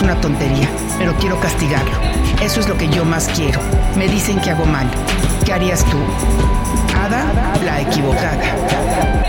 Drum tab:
CC |x-x-x-x-|x-x-x-x-|x-x-x-x-|x-x-x-x-|
SD |--o---o-|--o---o-|--o---o-|--o---o-|
BD |o---o--o|o---o---|o---o---|o---o---|